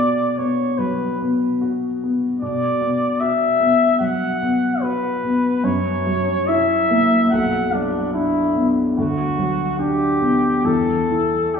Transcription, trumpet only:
0, 0, Header, 1, 2, 480
1, 0, Start_track
1, 0, Key_signature, 2, "minor"
1, 0, Tempo, 803213
1, 1440, Time_signature, 4, 2, 24, 8
1, 2875, Tempo, 831025
1, 5755, Tempo, 878477
1, 6735, End_track
2, 0, Start_track
2, 0, Title_t, "Trumpet"
2, 0, Program_c, 0, 56
2, 0, Note_on_c, 0, 74, 76
2, 227, Note_on_c, 0, 73, 65
2, 236, Note_off_c, 0, 74, 0
2, 469, Note_on_c, 0, 71, 65
2, 478, Note_off_c, 0, 73, 0
2, 715, Note_off_c, 0, 71, 0
2, 1432, Note_on_c, 0, 74, 72
2, 1914, Note_on_c, 0, 76, 89
2, 1923, Note_off_c, 0, 74, 0
2, 2383, Note_off_c, 0, 76, 0
2, 2386, Note_on_c, 0, 78, 81
2, 2879, Note_on_c, 0, 71, 67
2, 2887, Note_off_c, 0, 78, 0
2, 3356, Note_on_c, 0, 73, 80
2, 3365, Note_off_c, 0, 71, 0
2, 3834, Note_on_c, 0, 76, 90
2, 3842, Note_off_c, 0, 73, 0
2, 4311, Note_off_c, 0, 76, 0
2, 4315, Note_on_c, 0, 78, 82
2, 4564, Note_on_c, 0, 62, 61
2, 4572, Note_off_c, 0, 78, 0
2, 4793, Note_off_c, 0, 62, 0
2, 4796, Note_on_c, 0, 64, 65
2, 5110, Note_off_c, 0, 64, 0
2, 5273, Note_on_c, 0, 66, 76
2, 5731, Note_off_c, 0, 66, 0
2, 5749, Note_on_c, 0, 67, 82
2, 6224, Note_on_c, 0, 69, 72
2, 6232, Note_off_c, 0, 67, 0
2, 6713, Note_on_c, 0, 67, 59
2, 6721, Note_off_c, 0, 69, 0
2, 6735, Note_off_c, 0, 67, 0
2, 6735, End_track
0, 0, End_of_file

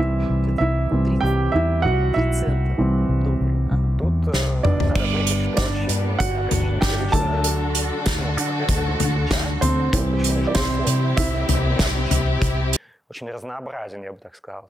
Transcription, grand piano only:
0, 0, Header, 1, 2, 480
1, 0, Start_track
1, 0, Tempo, 621762
1, 1904, Time_signature, 4, 2, 24, 8
1, 9855, End_track
2, 0, Start_track
2, 0, Title_t, "Grand piano"
2, 0, Program_c, 0, 0
2, 0, Note_on_c, 0, 52, 47
2, 0, Note_on_c, 0, 55, 45
2, 0, Note_on_c, 0, 60, 52
2, 0, Note_on_c, 0, 64, 58
2, 0, Note_on_c, 0, 76, 75
2, 132, Control_c, 0, 64, 127
2, 300, Note_off_c, 0, 52, 0
2, 302, Note_off_c, 0, 55, 0
2, 305, Note_off_c, 0, 60, 0
2, 436, Note_off_c, 0, 64, 0
2, 438, Note_off_c, 0, 76, 0
2, 449, Note_on_c, 0, 76, 79
2, 470, Note_on_c, 0, 64, 61
2, 700, Note_on_c, 0, 52, 40
2, 702, Note_on_c, 0, 55, 37
2, 708, Note_on_c, 0, 60, 46
2, 916, Note_off_c, 0, 64, 0
2, 917, Note_off_c, 0, 52, 0
2, 919, Note_off_c, 0, 55, 0
2, 922, Note_off_c, 0, 60, 0
2, 930, Note_on_c, 0, 79, 87
2, 951, Note_off_c, 0, 76, 0
2, 952, Note_on_c, 0, 67, 72
2, 1159, Note_off_c, 0, 79, 0
2, 1171, Note_off_c, 0, 67, 0
2, 1172, Note_on_c, 0, 76, 77
2, 1196, Note_on_c, 0, 64, 60
2, 1400, Note_off_c, 0, 76, 0
2, 1407, Note_on_c, 0, 78, 84
2, 1413, Note_off_c, 0, 64, 0
2, 1431, Note_on_c, 0, 66, 66
2, 1651, Note_off_c, 0, 66, 0
2, 1651, Note_on_c, 0, 76, 78
2, 1663, Note_off_c, 0, 78, 0
2, 1673, Note_on_c, 0, 64, 52
2, 2145, Note_on_c, 0, 52, 44
2, 2149, Note_on_c, 0, 55, 41
2, 2153, Note_on_c, 0, 60, 52
2, 3309, Note_off_c, 0, 76, 0
2, 3319, Note_off_c, 0, 64, 0
2, 3577, Note_on_c, 0, 74, 76
2, 3597, Note_on_c, 0, 62, 56
2, 3795, Note_off_c, 0, 52, 0
2, 3797, Note_off_c, 0, 55, 0
2, 3800, Note_off_c, 0, 60, 0
2, 3822, Note_off_c, 0, 62, 0
2, 3823, Note_on_c, 0, 55, 48
2, 3831, Note_on_c, 0, 59, 42
2, 3834, Note_on_c, 0, 62, 53
2, 3836, Control_c, 0, 64, 0
2, 3969, Control_c, 0, 64, 127
2, 4271, Note_off_c, 0, 74, 0
2, 4297, Note_on_c, 0, 74, 82
2, 4301, Note_off_c, 0, 62, 0
2, 4313, Note_on_c, 0, 62, 63
2, 4514, Note_off_c, 0, 55, 0
2, 4518, Note_off_c, 0, 59, 0
2, 4759, Note_off_c, 0, 62, 0
2, 4775, Note_on_c, 0, 78, 88
2, 4792, Note_on_c, 0, 66, 67
2, 4797, Note_off_c, 0, 74, 0
2, 5230, Note_off_c, 0, 78, 0
2, 5239, Note_off_c, 0, 66, 0
2, 5256, Note_on_c, 0, 79, 84
2, 5273, Note_on_c, 0, 67, 69
2, 5484, Note_off_c, 0, 79, 0
2, 5494, Note_off_c, 0, 67, 0
2, 5498, Note_on_c, 0, 81, 105
2, 5504, Note_on_c, 0, 54, 47
2, 5509, Note_on_c, 0, 57, 45
2, 5513, Note_on_c, 0, 62, 50
2, 5515, Note_on_c, 0, 69, 65
2, 5518, Control_c, 0, 64, 0
2, 5636, Control_c, 0, 64, 127
2, 5825, Note_off_c, 0, 54, 0
2, 5828, Note_off_c, 0, 57, 0
2, 5830, Note_off_c, 0, 62, 0
2, 7392, Note_off_c, 0, 81, 0
2, 7400, Note_off_c, 0, 69, 0
2, 7420, Note_on_c, 0, 72, 76
2, 7432, Note_on_c, 0, 60, 60
2, 7663, Note_off_c, 0, 60, 0
2, 7666, Note_on_c, 0, 52, 51
2, 7671, Note_on_c, 0, 55, 45
2, 7674, Note_on_c, 0, 60, 56
2, 7676, Control_c, 0, 64, 0
2, 7831, Control_c, 0, 64, 127
2, 8085, Note_on_c, 0, 74, 59
2, 8109, Note_off_c, 0, 72, 0
2, 8142, Note_on_c, 0, 72, 81
2, 8143, Note_off_c, 0, 74, 0
2, 8144, Note_off_c, 0, 60, 0
2, 8156, Note_on_c, 0, 60, 63
2, 8355, Note_off_c, 0, 52, 0
2, 8357, Note_off_c, 0, 55, 0
2, 8600, Note_off_c, 0, 60, 0
2, 8621, Note_on_c, 0, 76, 78
2, 8633, Note_on_c, 0, 64, 59
2, 8638, Note_off_c, 0, 72, 0
2, 9855, Note_off_c, 0, 64, 0
2, 9855, Note_off_c, 0, 76, 0
2, 9855, End_track
0, 0, End_of_file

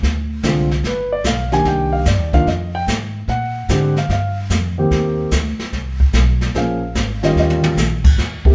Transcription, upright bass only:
0, 0, Header, 1, 3, 480
1, 0, Start_track
1, 0, Key_signature, -3, "major"
1, 0, Tempo, 407609
1, 27, Time_signature, 4, 2, 24, 8
1, 10065, End_track
2, 0, Start_track
2, 0, Title_t, "Upright bass"
2, 0, Program_c, 0, 32
2, 28, Note_on_c, 0, 38, 72
2, 493, Note_off_c, 0, 38, 0
2, 507, Note_on_c, 0, 36, 82
2, 972, Note_off_c, 0, 36, 0
2, 981, Note_on_c, 0, 31, 70
2, 1449, Note_off_c, 0, 31, 0
2, 1464, Note_on_c, 0, 35, 79
2, 1931, Note_off_c, 0, 35, 0
2, 1940, Note_on_c, 0, 36, 73
2, 2408, Note_off_c, 0, 36, 0
2, 2424, Note_on_c, 0, 43, 79
2, 2573, Note_off_c, 0, 43, 0
2, 2573, Note_on_c, 0, 39, 52
2, 2726, Note_off_c, 0, 39, 0
2, 2733, Note_on_c, 0, 36, 58
2, 2887, Note_off_c, 0, 36, 0
2, 2903, Note_on_c, 0, 41, 79
2, 3369, Note_off_c, 0, 41, 0
2, 3382, Note_on_c, 0, 44, 79
2, 3849, Note_off_c, 0, 44, 0
2, 3860, Note_on_c, 0, 46, 79
2, 4328, Note_off_c, 0, 46, 0
2, 4340, Note_on_c, 0, 44, 80
2, 4808, Note_off_c, 0, 44, 0
2, 4815, Note_on_c, 0, 43, 76
2, 5285, Note_off_c, 0, 43, 0
2, 5294, Note_on_c, 0, 41, 83
2, 5765, Note_off_c, 0, 41, 0
2, 5780, Note_on_c, 0, 39, 79
2, 6248, Note_off_c, 0, 39, 0
2, 6260, Note_on_c, 0, 38, 85
2, 6561, Note_off_c, 0, 38, 0
2, 6740, Note_on_c, 0, 36, 70
2, 7208, Note_off_c, 0, 36, 0
2, 7222, Note_on_c, 0, 35, 83
2, 7689, Note_off_c, 0, 35, 0
2, 7706, Note_on_c, 0, 34, 74
2, 8171, Note_off_c, 0, 34, 0
2, 8185, Note_on_c, 0, 32, 86
2, 8648, Note_off_c, 0, 32, 0
2, 8655, Note_on_c, 0, 39, 74
2, 9126, Note_off_c, 0, 39, 0
2, 9139, Note_on_c, 0, 34, 84
2, 9607, Note_off_c, 0, 34, 0
2, 9627, Note_on_c, 0, 39, 77
2, 10065, Note_off_c, 0, 39, 0
2, 10065, End_track
3, 0, Start_track
3, 0, Title_t, "Muted upright bass strokes"
3, 6578, Note_on_c, 9, 29, 37
3, 6696, Note_off_c, 9, 29, 0
3, 10065, End_track
0, 0, End_of_file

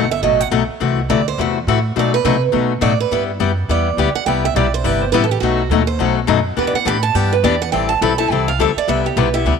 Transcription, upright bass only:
0, 0, Header, 1, 3, 480
1, 0, Start_track
1, 0, Key_signature, 1, "minor"
1, 0, Tempo, 288323
1, 1335, Time_signature, 4, 2, 24, 8
1, 15979, End_track
2, 0, Start_track
2, 0, Title_t, "Upright bass"
2, 0, Program_c, 0, 32
2, 0, Note_on_c, 0, 31, 87
2, 354, Note_off_c, 0, 31, 0
2, 365, Note_on_c, 0, 33, 78
2, 836, Note_off_c, 0, 33, 0
2, 853, Note_on_c, 0, 35, 87
2, 1118, Note_off_c, 0, 35, 0
2, 1342, Note_on_c, 0, 36, 75
2, 1805, Note_off_c, 0, 36, 0
2, 1815, Note_on_c, 0, 38, 91
2, 2281, Note_off_c, 0, 38, 0
2, 2295, Note_on_c, 0, 40, 82
2, 2762, Note_off_c, 0, 40, 0
2, 2779, Note_on_c, 0, 45, 94
2, 3244, Note_off_c, 0, 45, 0
2, 3267, Note_on_c, 0, 47, 75
2, 3728, Note_off_c, 0, 47, 0
2, 3735, Note_on_c, 0, 48, 89
2, 4202, Note_off_c, 0, 48, 0
2, 4219, Note_on_c, 0, 47, 84
2, 4676, Note_off_c, 0, 47, 0
2, 4686, Note_on_c, 0, 45, 83
2, 5157, Note_off_c, 0, 45, 0
2, 5176, Note_on_c, 0, 43, 73
2, 5642, Note_off_c, 0, 43, 0
2, 5651, Note_on_c, 0, 42, 89
2, 6120, Note_off_c, 0, 42, 0
2, 6135, Note_on_c, 0, 40, 80
2, 6602, Note_off_c, 0, 40, 0
2, 6610, Note_on_c, 0, 38, 92
2, 6877, Note_off_c, 0, 38, 0
2, 7092, Note_on_c, 0, 36, 74
2, 7560, Note_off_c, 0, 36, 0
2, 7571, Note_on_c, 0, 35, 91
2, 8039, Note_off_c, 0, 35, 0
2, 8056, Note_on_c, 0, 31, 85
2, 8516, Note_off_c, 0, 31, 0
2, 8526, Note_on_c, 0, 33, 95
2, 8996, Note_off_c, 0, 33, 0
2, 9009, Note_on_c, 0, 35, 78
2, 9472, Note_off_c, 0, 35, 0
2, 9482, Note_on_c, 0, 39, 93
2, 9954, Note_off_c, 0, 39, 0
2, 9967, Note_on_c, 0, 35, 84
2, 10436, Note_off_c, 0, 35, 0
2, 10445, Note_on_c, 0, 42, 97
2, 10915, Note_off_c, 0, 42, 0
2, 10938, Note_on_c, 0, 40, 79
2, 11196, Note_off_c, 0, 40, 0
2, 11411, Note_on_c, 0, 45, 90
2, 11878, Note_off_c, 0, 45, 0
2, 11892, Note_on_c, 0, 43, 81
2, 12359, Note_off_c, 0, 43, 0
2, 12373, Note_on_c, 0, 40, 95
2, 12839, Note_off_c, 0, 40, 0
2, 12856, Note_on_c, 0, 33, 74
2, 13321, Note_off_c, 0, 33, 0
2, 13339, Note_on_c, 0, 35, 87
2, 13803, Note_off_c, 0, 35, 0
2, 13820, Note_on_c, 0, 36, 84
2, 14283, Note_off_c, 0, 36, 0
2, 14298, Note_on_c, 0, 38, 86
2, 14560, Note_off_c, 0, 38, 0
2, 14776, Note_on_c, 0, 36, 72
2, 15242, Note_off_c, 0, 36, 0
2, 15253, Note_on_c, 0, 35, 91
2, 15720, Note_off_c, 0, 35, 0
2, 15730, Note_on_c, 0, 38, 86
2, 15979, Note_off_c, 0, 38, 0
2, 15979, End_track
3, 0, Start_track
3, 0, Title_t, "Muted upright bass strokes"
3, 1130, Note_on_c, 9, 29, 41
3, 1296, Note_off_c, 9, 29, 0
3, 6893, Note_on_c, 9, 29, 39
3, 7059, Note_off_c, 9, 29, 0
3, 11206, Note_on_c, 9, 29, 45
3, 11373, Note_off_c, 9, 29, 0
3, 14581, Note_on_c, 9, 29, 38
3, 14747, Note_off_c, 9, 29, 0
3, 15979, End_track
0, 0, End_of_file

